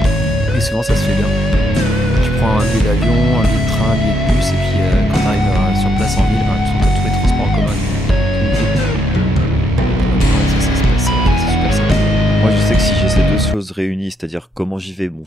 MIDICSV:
0, 0, Header, 1, 5, 480
1, 0, Start_track
1, 0, Tempo, 846262
1, 27, Time_signature, 4, 2, 24, 8
1, 7680, End_track
2, 0, Start_track
2, 0, Title_t, "Lead electric guitar"
2, 0, Program_c, 0, 29
2, 33, Note_on_c, 0, 73, 88
2, 272, Note_off_c, 0, 73, 0
2, 278, Note_on_c, 0, 73, 81
2, 1038, Note_off_c, 0, 73, 0
2, 1038, Note_on_c, 0, 71, 81
2, 1454, Note_off_c, 0, 71, 0
2, 1480, Note_on_c, 0, 73, 78
2, 1543, Note_off_c, 0, 73, 0
2, 1716, Note_on_c, 0, 76, 94
2, 1937, Note_off_c, 0, 76, 0
2, 1955, Note_on_c, 0, 76, 96
2, 2914, Note_on_c, 0, 78, 91
2, 2943, Note_off_c, 0, 76, 0
2, 3851, Note_off_c, 0, 78, 0
2, 3870, Note_on_c, 0, 78, 91
2, 4328, Note_off_c, 0, 78, 0
2, 4594, Note_on_c, 0, 73, 111
2, 5050, Note_off_c, 0, 73, 0
2, 6279, Note_on_c, 0, 83, 93
2, 6390, Note_off_c, 0, 83, 0
2, 6392, Note_on_c, 0, 80, 86
2, 6506, Note_off_c, 0, 80, 0
2, 6515, Note_on_c, 0, 78, 91
2, 6628, Note_off_c, 0, 78, 0
2, 6632, Note_on_c, 0, 73, 85
2, 6746, Note_off_c, 0, 73, 0
2, 6751, Note_on_c, 0, 75, 94
2, 7680, Note_off_c, 0, 75, 0
2, 7680, End_track
3, 0, Start_track
3, 0, Title_t, "Distorted electric guitar"
3, 0, Program_c, 1, 30
3, 24, Note_on_c, 1, 44, 92
3, 28, Note_on_c, 1, 51, 103
3, 139, Note_off_c, 1, 44, 0
3, 140, Note_off_c, 1, 51, 0
3, 147, Note_on_c, 1, 37, 70
3, 152, Note_on_c, 1, 44, 69
3, 340, Note_off_c, 1, 37, 0
3, 342, Note_off_c, 1, 44, 0
3, 506, Note_on_c, 1, 43, 91
3, 509, Note_on_c, 1, 50, 99
3, 511, Note_on_c, 1, 55, 105
3, 861, Note_off_c, 1, 43, 0
3, 863, Note_off_c, 1, 50, 0
3, 864, Note_off_c, 1, 55, 0
3, 868, Note_on_c, 1, 37, 84
3, 870, Note_on_c, 1, 44, 86
3, 872, Note_on_c, 1, 49, 95
3, 1222, Note_off_c, 1, 37, 0
3, 1223, Note_off_c, 1, 44, 0
3, 1224, Note_off_c, 1, 49, 0
3, 1227, Note_on_c, 1, 40, 84
3, 1228, Note_on_c, 1, 47, 96
3, 1232, Note_on_c, 1, 52, 97
3, 1582, Note_off_c, 1, 40, 0
3, 1583, Note_off_c, 1, 47, 0
3, 1585, Note_off_c, 1, 52, 0
3, 1585, Note_on_c, 1, 44, 85
3, 1587, Note_on_c, 1, 51, 94
3, 1589, Note_on_c, 1, 56, 104
3, 1941, Note_off_c, 1, 44, 0
3, 1942, Note_off_c, 1, 51, 0
3, 1943, Note_off_c, 1, 56, 0
3, 1948, Note_on_c, 1, 37, 94
3, 1948, Note_on_c, 1, 44, 94
3, 1951, Note_on_c, 1, 49, 100
3, 2423, Note_off_c, 1, 37, 0
3, 2423, Note_off_c, 1, 44, 0
3, 2423, Note_off_c, 1, 49, 0
3, 2427, Note_on_c, 1, 42, 89
3, 2430, Note_on_c, 1, 49, 105
3, 2431, Note_on_c, 1, 54, 99
3, 2783, Note_off_c, 1, 42, 0
3, 2784, Note_off_c, 1, 49, 0
3, 2785, Note_off_c, 1, 54, 0
3, 2790, Note_on_c, 1, 37, 83
3, 2793, Note_on_c, 1, 44, 90
3, 2795, Note_on_c, 1, 49, 100
3, 3024, Note_off_c, 1, 37, 0
3, 3026, Note_off_c, 1, 44, 0
3, 3027, Note_off_c, 1, 49, 0
3, 3031, Note_on_c, 1, 37, 65
3, 3035, Note_on_c, 1, 44, 75
3, 3149, Note_off_c, 1, 37, 0
3, 3152, Note_on_c, 1, 43, 90
3, 3153, Note_off_c, 1, 44, 0
3, 3154, Note_on_c, 1, 55, 98
3, 3155, Note_on_c, 1, 50, 93
3, 3385, Note_off_c, 1, 43, 0
3, 3386, Note_off_c, 1, 55, 0
3, 3387, Note_off_c, 1, 50, 0
3, 3389, Note_on_c, 1, 37, 70
3, 3390, Note_on_c, 1, 44, 77
3, 3502, Note_off_c, 1, 37, 0
3, 3504, Note_off_c, 1, 44, 0
3, 3509, Note_on_c, 1, 37, 88
3, 3511, Note_on_c, 1, 44, 95
3, 3513, Note_on_c, 1, 49, 95
3, 3863, Note_off_c, 1, 37, 0
3, 3864, Note_off_c, 1, 44, 0
3, 3866, Note_off_c, 1, 49, 0
3, 3873, Note_on_c, 1, 42, 84
3, 3874, Note_on_c, 1, 49, 103
3, 3877, Note_on_c, 1, 54, 101
3, 4105, Note_off_c, 1, 42, 0
3, 4106, Note_off_c, 1, 49, 0
3, 4107, Note_off_c, 1, 54, 0
3, 4112, Note_on_c, 1, 40, 91
3, 4114, Note_on_c, 1, 47, 115
3, 4225, Note_off_c, 1, 40, 0
3, 4226, Note_off_c, 1, 47, 0
3, 4236, Note_on_c, 1, 44, 88
3, 4236, Note_on_c, 1, 51, 88
3, 4347, Note_off_c, 1, 44, 0
3, 4347, Note_off_c, 1, 51, 0
3, 4354, Note_on_c, 1, 37, 91
3, 4358, Note_on_c, 1, 44, 102
3, 4360, Note_on_c, 1, 49, 96
3, 4586, Note_off_c, 1, 37, 0
3, 4588, Note_off_c, 1, 44, 0
3, 4589, Note_off_c, 1, 49, 0
3, 4592, Note_on_c, 1, 42, 99
3, 4596, Note_on_c, 1, 49, 92
3, 4597, Note_on_c, 1, 54, 96
3, 4824, Note_off_c, 1, 42, 0
3, 4827, Note_off_c, 1, 49, 0
3, 4827, Note_off_c, 1, 54, 0
3, 4831, Note_on_c, 1, 44, 88
3, 4833, Note_on_c, 1, 51, 84
3, 4834, Note_on_c, 1, 56, 97
3, 5063, Note_off_c, 1, 44, 0
3, 5065, Note_off_c, 1, 51, 0
3, 5065, Note_off_c, 1, 56, 0
3, 5073, Note_on_c, 1, 37, 82
3, 5077, Note_on_c, 1, 44, 103
3, 5185, Note_off_c, 1, 37, 0
3, 5187, Note_off_c, 1, 44, 0
3, 5188, Note_on_c, 1, 47, 96
3, 5191, Note_on_c, 1, 54, 108
3, 5302, Note_off_c, 1, 47, 0
3, 5304, Note_off_c, 1, 54, 0
3, 5306, Note_on_c, 1, 37, 89
3, 5310, Note_on_c, 1, 44, 92
3, 5310, Note_on_c, 1, 49, 104
3, 5541, Note_off_c, 1, 37, 0
3, 5543, Note_off_c, 1, 44, 0
3, 5543, Note_off_c, 1, 49, 0
3, 5548, Note_on_c, 1, 47, 95
3, 5549, Note_on_c, 1, 54, 89
3, 5551, Note_on_c, 1, 59, 97
3, 5780, Note_off_c, 1, 47, 0
3, 5782, Note_off_c, 1, 54, 0
3, 5782, Note_on_c, 1, 37, 93
3, 5783, Note_off_c, 1, 59, 0
3, 5787, Note_on_c, 1, 44, 92
3, 5788, Note_on_c, 1, 49, 102
3, 6136, Note_off_c, 1, 44, 0
3, 6137, Note_off_c, 1, 37, 0
3, 6139, Note_off_c, 1, 49, 0
3, 6139, Note_on_c, 1, 47, 97
3, 6139, Note_on_c, 1, 54, 98
3, 6141, Note_on_c, 1, 59, 93
3, 6376, Note_off_c, 1, 47, 0
3, 6376, Note_off_c, 1, 54, 0
3, 6377, Note_off_c, 1, 59, 0
3, 6381, Note_on_c, 1, 40, 91
3, 6383, Note_on_c, 1, 47, 105
3, 6386, Note_on_c, 1, 52, 97
3, 6617, Note_off_c, 1, 40, 0
3, 6618, Note_off_c, 1, 47, 0
3, 6619, Note_off_c, 1, 52, 0
3, 6623, Note_on_c, 1, 44, 89
3, 6626, Note_on_c, 1, 51, 99
3, 6627, Note_on_c, 1, 56, 100
3, 7216, Note_off_c, 1, 44, 0
3, 7217, Note_off_c, 1, 51, 0
3, 7218, Note_off_c, 1, 56, 0
3, 7226, Note_on_c, 1, 37, 88
3, 7228, Note_on_c, 1, 44, 114
3, 7333, Note_off_c, 1, 37, 0
3, 7335, Note_off_c, 1, 44, 0
3, 7340, Note_on_c, 1, 37, 66
3, 7342, Note_on_c, 1, 44, 76
3, 7457, Note_off_c, 1, 37, 0
3, 7459, Note_on_c, 1, 42, 100
3, 7460, Note_off_c, 1, 44, 0
3, 7462, Note_on_c, 1, 49, 112
3, 7574, Note_off_c, 1, 42, 0
3, 7576, Note_off_c, 1, 49, 0
3, 7581, Note_on_c, 1, 37, 68
3, 7584, Note_on_c, 1, 44, 84
3, 7680, Note_off_c, 1, 37, 0
3, 7680, Note_off_c, 1, 44, 0
3, 7680, End_track
4, 0, Start_track
4, 0, Title_t, "Fingered electric bass"
4, 0, Program_c, 2, 33
4, 25, Note_on_c, 2, 32, 95
4, 138, Note_off_c, 2, 32, 0
4, 148, Note_on_c, 2, 25, 76
4, 372, Note_off_c, 2, 25, 0
4, 506, Note_on_c, 2, 31, 99
4, 846, Note_off_c, 2, 31, 0
4, 867, Note_on_c, 2, 25, 92
4, 1207, Note_off_c, 2, 25, 0
4, 1230, Note_on_c, 2, 28, 97
4, 1569, Note_off_c, 2, 28, 0
4, 1589, Note_on_c, 2, 32, 89
4, 1928, Note_off_c, 2, 32, 0
4, 1949, Note_on_c, 2, 25, 95
4, 2408, Note_off_c, 2, 25, 0
4, 2431, Note_on_c, 2, 30, 101
4, 2769, Note_off_c, 2, 30, 0
4, 2789, Note_on_c, 2, 25, 95
4, 3014, Note_off_c, 2, 25, 0
4, 3031, Note_on_c, 2, 25, 77
4, 3143, Note_off_c, 2, 25, 0
4, 3149, Note_on_c, 2, 31, 95
4, 3374, Note_off_c, 2, 31, 0
4, 3390, Note_on_c, 2, 25, 83
4, 3503, Note_off_c, 2, 25, 0
4, 3513, Note_on_c, 2, 25, 92
4, 3850, Note_off_c, 2, 25, 0
4, 3873, Note_on_c, 2, 30, 92
4, 4096, Note_off_c, 2, 30, 0
4, 4110, Note_on_c, 2, 28, 96
4, 4223, Note_off_c, 2, 28, 0
4, 4230, Note_on_c, 2, 32, 101
4, 4343, Note_off_c, 2, 32, 0
4, 4349, Note_on_c, 2, 25, 96
4, 4573, Note_off_c, 2, 25, 0
4, 4592, Note_on_c, 2, 30, 89
4, 4815, Note_off_c, 2, 30, 0
4, 4829, Note_on_c, 2, 32, 92
4, 5053, Note_off_c, 2, 32, 0
4, 5072, Note_on_c, 2, 25, 95
4, 5183, Note_off_c, 2, 25, 0
4, 5195, Note_on_c, 2, 35, 90
4, 5305, Note_off_c, 2, 35, 0
4, 5307, Note_on_c, 2, 25, 97
4, 5532, Note_off_c, 2, 25, 0
4, 5545, Note_on_c, 2, 35, 94
4, 5770, Note_off_c, 2, 35, 0
4, 5788, Note_on_c, 2, 25, 100
4, 6125, Note_off_c, 2, 25, 0
4, 6148, Note_on_c, 2, 35, 104
4, 6371, Note_off_c, 2, 35, 0
4, 6388, Note_on_c, 2, 28, 97
4, 6610, Note_off_c, 2, 28, 0
4, 6626, Note_on_c, 2, 32, 100
4, 7202, Note_off_c, 2, 32, 0
4, 7226, Note_on_c, 2, 25, 97
4, 7337, Note_off_c, 2, 25, 0
4, 7343, Note_on_c, 2, 25, 78
4, 7455, Note_off_c, 2, 25, 0
4, 7464, Note_on_c, 2, 30, 92
4, 7575, Note_off_c, 2, 30, 0
4, 7581, Note_on_c, 2, 25, 76
4, 7680, Note_off_c, 2, 25, 0
4, 7680, End_track
5, 0, Start_track
5, 0, Title_t, "Drums"
5, 24, Note_on_c, 9, 36, 105
5, 25, Note_on_c, 9, 46, 56
5, 81, Note_off_c, 9, 36, 0
5, 81, Note_off_c, 9, 46, 0
5, 506, Note_on_c, 9, 36, 104
5, 507, Note_on_c, 9, 46, 61
5, 563, Note_off_c, 9, 36, 0
5, 564, Note_off_c, 9, 46, 0
5, 867, Note_on_c, 9, 36, 110
5, 924, Note_off_c, 9, 36, 0
5, 990, Note_on_c, 9, 46, 56
5, 1001, Note_on_c, 9, 38, 105
5, 1047, Note_off_c, 9, 46, 0
5, 1058, Note_off_c, 9, 38, 0
5, 1229, Note_on_c, 9, 36, 102
5, 1286, Note_off_c, 9, 36, 0
5, 1471, Note_on_c, 9, 46, 59
5, 1528, Note_off_c, 9, 46, 0
5, 1590, Note_on_c, 9, 36, 105
5, 1647, Note_off_c, 9, 36, 0
5, 1951, Note_on_c, 9, 36, 100
5, 1951, Note_on_c, 9, 46, 62
5, 2007, Note_off_c, 9, 36, 0
5, 2008, Note_off_c, 9, 46, 0
5, 2431, Note_on_c, 9, 36, 105
5, 2432, Note_on_c, 9, 46, 56
5, 2488, Note_off_c, 9, 36, 0
5, 2489, Note_off_c, 9, 46, 0
5, 2792, Note_on_c, 9, 36, 106
5, 2848, Note_off_c, 9, 36, 0
5, 2913, Note_on_c, 9, 46, 59
5, 2924, Note_on_c, 9, 38, 112
5, 2969, Note_off_c, 9, 46, 0
5, 2981, Note_off_c, 9, 38, 0
5, 3151, Note_on_c, 9, 36, 108
5, 3208, Note_off_c, 9, 36, 0
5, 3393, Note_on_c, 9, 46, 54
5, 3449, Note_off_c, 9, 46, 0
5, 3511, Note_on_c, 9, 36, 112
5, 3568, Note_off_c, 9, 36, 0
5, 3871, Note_on_c, 9, 36, 104
5, 3871, Note_on_c, 9, 46, 56
5, 3927, Note_off_c, 9, 46, 0
5, 3928, Note_off_c, 9, 36, 0
5, 4111, Note_on_c, 9, 36, 107
5, 4168, Note_off_c, 9, 36, 0
5, 4352, Note_on_c, 9, 46, 54
5, 4409, Note_off_c, 9, 46, 0
5, 4590, Note_on_c, 9, 36, 116
5, 4647, Note_off_c, 9, 36, 0
5, 4839, Note_on_c, 9, 38, 62
5, 4896, Note_off_c, 9, 38, 0
5, 4962, Note_on_c, 9, 38, 58
5, 5018, Note_off_c, 9, 38, 0
5, 5189, Note_on_c, 9, 48, 71
5, 5246, Note_off_c, 9, 48, 0
5, 5311, Note_on_c, 9, 47, 85
5, 5368, Note_off_c, 9, 47, 0
5, 5548, Note_on_c, 9, 43, 89
5, 5605, Note_off_c, 9, 43, 0
5, 5670, Note_on_c, 9, 43, 80
5, 5727, Note_off_c, 9, 43, 0
5, 5788, Note_on_c, 9, 36, 107
5, 5791, Note_on_c, 9, 49, 120
5, 5791, Note_on_c, 9, 57, 62
5, 5845, Note_off_c, 9, 36, 0
5, 5848, Note_off_c, 9, 49, 0
5, 5848, Note_off_c, 9, 57, 0
5, 6148, Note_on_c, 9, 36, 110
5, 6204, Note_off_c, 9, 36, 0
5, 6270, Note_on_c, 9, 57, 60
5, 6327, Note_off_c, 9, 57, 0
5, 6388, Note_on_c, 9, 36, 106
5, 6444, Note_off_c, 9, 36, 0
5, 6747, Note_on_c, 9, 36, 109
5, 6748, Note_on_c, 9, 57, 59
5, 6759, Note_on_c, 9, 38, 115
5, 6804, Note_off_c, 9, 36, 0
5, 6804, Note_off_c, 9, 57, 0
5, 6816, Note_off_c, 9, 38, 0
5, 7123, Note_on_c, 9, 38, 34
5, 7179, Note_off_c, 9, 38, 0
5, 7226, Note_on_c, 9, 36, 103
5, 7228, Note_on_c, 9, 57, 55
5, 7283, Note_off_c, 9, 36, 0
5, 7285, Note_off_c, 9, 57, 0
5, 7465, Note_on_c, 9, 36, 101
5, 7522, Note_off_c, 9, 36, 0
5, 7680, End_track
0, 0, End_of_file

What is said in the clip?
Et souvent, ça se fait bien. Tu prends un billet d'avion, un billet de train, un billet de bus, et puis euh, quand tu arrives euh, sur place en ville, ben, de toute façon, tu as tous les transports en commun d'une ville. La plupart du temps, et ça, ça se passe. Enfin, c'est super simple. Moi, je sais que si j'ai ces deux choses réunies, c'est-à-dire comment j'y vais, bon,